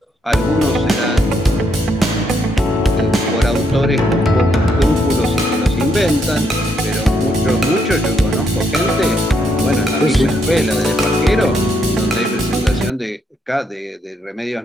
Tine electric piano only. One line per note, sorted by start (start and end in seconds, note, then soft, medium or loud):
0.32 2.53 C#4 medium
0.32 2.53 E4 medium
0.32 2.54 A4 medium
0.32 2.54 B4 medium
2.57 3.95 C#4 medium
2.57 3.95 E4 medium
2.57 3.95 F#4 medium
2.57 3.96 A4 medium
3.97 4.81 C#4 medium
3.97 4.82 E4 soft
3.97 4.82 F#4 soft
3.97 4.82 A4 medium
4.26 4.78 E5 medium
4.81 7.02 B3 medium
4.81 7.02 C#4 medium
4.81 7.03 E4 medium
4.81 7.03 A4 medium
7.05 9.26 A3 medium
7.05 8.71 C#4 medium
7.05 8.71 E4 medium
7.05 8.72 F#4 medium
8.75 8.88 E5 medium
8.88 9.02 E4 medium
8.88 9.02 C#5 medium
9.02 9.16 B4 medium
9.17 9.29 C#4 soft
9.17 9.43 A4 medium
9.30 10.68 A3 medium
9.30 10.68 C#4 medium
9.30 10.68 D4 medium
9.30 10.69 F#4 medium
10.71 10.85 F#4 soft
10.71 10.84 D5 medium
10.85 10.99 D4 medium
10.85 10.98 B4 medium
10.99 11.13 C#4 soft
10.99 11.12 A4 medium
11.13 11.40 A3 soft
11.13 11.27 F#4 medium
11.26 12.90 G3 medium
11.26 12.90 B3 medium
11.26 12.90 E4 medium
11.26 12.90 F#4 medium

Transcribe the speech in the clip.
algunos serán eh, por autores con pocos escrúpulos y que los inventan, pero muchos, muchos yo conozco gente, bueno, en la misma escuela de Pasquero, en donde hay presentación de, de remedios